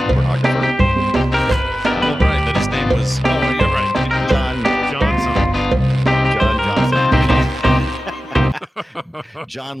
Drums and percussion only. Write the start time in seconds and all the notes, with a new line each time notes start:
0.09 bombo low, cowbell, high conga, long guiro
0.44 bombo rim, cowbell, high conga, short guiro
0.61 high conga, short guiro
0.79 bombo low, cowbell, high conga, low conga, long guiro
0.96 high conga
1.14 bombo rim, cowbell, high conga, low timbale, short guiro
1.32 short guiro
1.49 bombo low, cowbell, high conga, long guiro
1.85 bombo rim, cowbell, high conga, short guiro
2.03 high conga, short guiro
2.20 bombo low, cowbell, high conga, low conga, long guiro
2.55 bombo rim, cowbell, high conga, low conga, short guiro
2.73 short guiro
2.90 bombo low, cowbell, high conga, long guiro
3.24 bombo rim, cowbell, high conga, short guiro
3.43 high conga, short guiro
3.59 bombo low, bombo rim, cowbell, high conga, low conga, long guiro
3.95 bombo rim, cowbell, high conga, short guiro
4.13 short guiro
4.30 bombo low, cowbell, high conga, low conga, long guiro
4.65 bombo rim, cowbell, high conga, short guiro
4.83 short guiro
5.00 bombo low, cowbell, high conga, low conga, long guiro
5.18 high conga
5.35 bombo low, bombo rim, cowbell, high conga, low conga, short guiro
5.54 short guiro
5.71 bombo low, cowbell, high conga, low conga, long guiro
6.06 bombo rim, cowbell, high conga, short guiro
6.25 short guiro
6.41 bombo low, cowbell, high conga, low conga, long guiro
6.77 bombo rim, cowbell, high conga, low conga, short guiro
6.95 short guiro
7.12 bombo low, high conga, high timbale, long guiro
7.29 bombo low, high conga, high timbale, long guiro
7.64 bombo low, high conga, high timbale, long guiro
8.35 bombo low, high conga, high timbale, long guiro